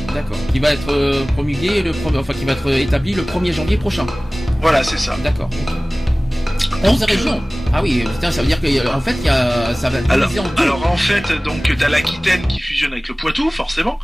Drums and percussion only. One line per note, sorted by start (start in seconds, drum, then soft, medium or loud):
0.09 cross-stick loud
0.33 closed hi-hat loud
0.49 kick loud
0.73 closed hi-hat medium
0.89 cross-stick loud
1.12 closed hi-hat loud
1.29 kick loud
1.53 closed hi-hat medium
1.69 cross-stick medium
1.93 closed hi-hat loud
2.09 kick loud
2.33 closed hi-hat medium
2.49 cross-stick loud
2.72 closed hi-hat loud
2.88 kick loud
3.13 closed hi-hat medium
3.28 cross-stick loud
3.52 closed hi-hat medium
3.68 kick loud
3.92 closed hi-hat medium
4.08 cross-stick loud
4.32 closed hi-hat medium
4.48 kick loud
4.72 closed hi-hat medium
4.87 cross-stick loud
5.11 closed hi-hat loud
5.28 kick loud
5.51 closed hi-hat medium
5.67 cross-stick loud
5.91 closed hi-hat medium
6.07 kick loud
6.31 closed hi-hat medium
6.47 cross-stick loud
6.71 closed hi-hat loud
6.87 kick loud
7.11 closed hi-hat medium
7.27 cross-stick loud
7.50 closed hi-hat medium
7.67 kick loud
7.91 closed hi-hat loud
8.06 cross-stick loud
8.30 closed hi-hat medium
8.46 kick loud
8.70 closed hi-hat medium
8.86 cross-stick loud
9.09 closed hi-hat medium
9.26 kick loud
9.50 closed hi-hat medium
9.65 cross-stick loud
9.89 closed hi-hat loud
10.05 kick loud
10.29 closed hi-hat medium
10.45 cross-stick loud
10.68 open hi-hat medium
10.85 kick loud
10.85 crash medium
11.09 closed hi-hat medium
11.24 cross-stick loud
11.48 closed hi-hat medium
11.64 kick loud
11.88 closed hi-hat medium
12.05 cross-stick loud
12.28 closed hi-hat loud
12.44 kick loud